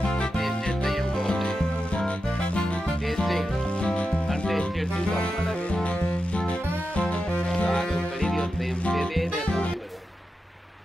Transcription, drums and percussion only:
0.03 high conga medium
0.03 short guiro medium
0.19 short guiro medium
0.34 high conga soft
0.34 low conga medium
0.34 long guiro medium
0.65 high conga medium
0.65 short guiro medium
0.81 short guiro medium
0.97 high conga soft
0.97 long guiro medium
1.29 high conga medium
1.29 short guiro medium
1.44 short guiro medium
1.60 high conga soft
1.60 low conga medium
1.60 long guiro medium
1.92 high conga medium
1.92 low conga medium
1.92 short guiro medium
2.08 short guiro medium
2.23 high conga soft
2.23 long guiro medium
2.55 high conga medium
2.55 short guiro medium
2.70 short guiro medium
2.86 high conga soft
2.86 low conga medium
2.86 long guiro medium
3.17 high conga medium
3.17 short guiro medium
3.33 short guiro medium
3.49 high conga soft
3.49 low conga medium
3.49 long guiro medium
3.80 high conga medium
3.80 short guiro medium
3.96 short guiro medium
4.12 high conga soft
4.12 low conga medium
4.12 long guiro medium
4.28 high conga medium
4.43 high conga medium
4.43 short guiro medium
4.59 low conga medium
4.59 short guiro medium
4.75 high conga soft
4.75 long guiro medium
5.06 high conga medium
5.06 short guiro medium
5.22 short guiro medium
5.38 high conga soft
5.38 low conga medium
5.38 long guiro medium
5.70 high conga medium
5.70 short guiro medium
5.85 short guiro medium
6.01 high conga soft
6.01 low conga medium
6.01 long guiro medium
6.32 high conga medium
6.32 short guiro medium
6.48 short guiro medium
6.64 high conga soft
6.64 low conga medium
6.64 long guiro medium
6.96 high conga medium
6.96 short guiro medium
7.11 short guiro medium
7.27 high conga soft
7.27 long guiro medium
7.59 high conga medium
7.59 short guiro medium
7.74 short guiro medium
7.90 high conga soft
7.90 low conga medium
7.90 long guiro medium
8.21 high conga medium
8.21 short guiro medium
8.38 short guiro medium
8.53 high conga soft
8.53 low conga medium
8.53 long guiro medium
8.85 high conga medium
8.85 short guiro medium
9.00 short guiro medium
9.16 high conga soft
9.16 low conga medium
9.16 long guiro medium
9.47 high conga medium
9.47 low conga medium
9.47 short guiro medium
9.63 short guiro medium

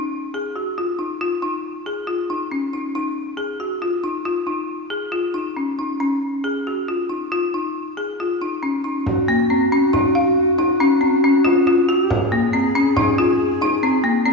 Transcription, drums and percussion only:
9.06 frame drum medium
9.51 frame drum soft
9.94 frame drum medium
10.58 frame drum soft
11.02 frame drum soft
11.45 frame drum medium
11.66 frame drum soft
12.10 frame drum medium
12.53 frame drum soft
12.96 frame drum medium
13.61 frame drum medium
14.05 frame drum soft

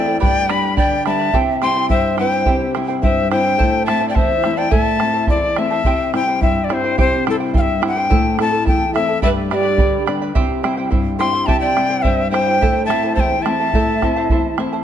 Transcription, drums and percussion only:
0.23 bombo low medium
0.49 bombo rim medium
0.77 bombo low medium
1.06 bombo rim medium
1.33 bombo low medium
1.62 bombo rim soft
1.90 bombo low medium
2.18 bombo rim soft
2.46 bombo low medium
2.75 bombo rim soft
3.03 bombo low medium
3.32 bombo rim medium
3.60 bombo low medium
3.88 bombo rim medium
4.16 bombo low medium
4.44 bombo rim medium
4.72 bombo low medium
5.00 bombo rim medium
5.27 bombo low medium
5.56 bombo rim medium
5.84 bombo low medium
6.14 bombo rim medium
6.42 bombo low medium
6.70 bombo rim medium
6.98 bombo low medium
7.27 bombo rim medium
7.54 bombo low medium
7.83 bombo rim medium
8.11 bombo low medium
8.39 bombo rim medium
8.67 bombo low medium
8.96 bombo rim medium
9.22 bombo low medium
9.51 bombo rim medium
9.78 bombo low medium
10.07 bombo rim medium
10.35 bombo low medium
10.64 bombo rim medium
10.92 bombo low medium
11.21 bombo rim medium
11.48 bombo low medium
11.77 bombo rim soft
12.04 bombo low medium
12.34 bombo rim medium
12.62 bombo low medium
12.90 bombo rim soft
13.17 bombo low medium
13.46 bombo rim medium
13.74 bombo low medium
14.02 bombo rim medium
14.02 bombo low medium
14.30 bombo low medium
14.58 bombo rim medium

